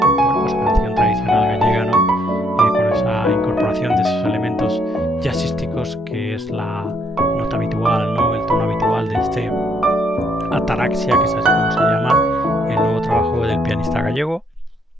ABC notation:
X:1
M:3/4
L:1/8
Q:1/4=181
K:A
V:1 name="Grand piano"
c' g3 a2 | g2 f2 a2 | c' b3 d' d | c2 B2 ^d2 |
f ^d3 c2 | c2 B4- | B4- B z | [cc']4 [dd']2 |
[cc']2 [Bb]2 [Aa]2 | [Ff]4 [dd']2- | [dd']4- [dd'] z | [cc']2 [ff']2 [ee']2 |
[cc']4 [Aa]2 | [Gg]6 |]
V:2 name="Grand piano"
C,,2 [F,A,F]2 [F,A,F]2 | B,,,2 [F,A,D]2 [F,A,D]2 | F,,2 [F,A,D]2 [F,A,D]2 | B,,,2 [F,A,^D]2 [F,A,D]2 |
F,,2 [F,A,^D]2 [F,A,D]2 | E,,2 [E,G,E]2 [E,G,E]2 | B,,2 [E,G,E]2 [E,G,E]2 | A,,,2 [E,A,E]2 [E,A,E]2 |
A,,,2 [E,A,E]2 [E,A,E]2 | A,,,2 [F,A,D]2 [F,A,D]2 | A,,,2 [F,A,D]2 [F,A,D]2 | A,,,2 [E,A,E]2 [E,A,E]2 |
C,,2 [E,A,E]2 [E,A,E]2 | E,,2 [E,B,E]2 [E,B,E]2 |]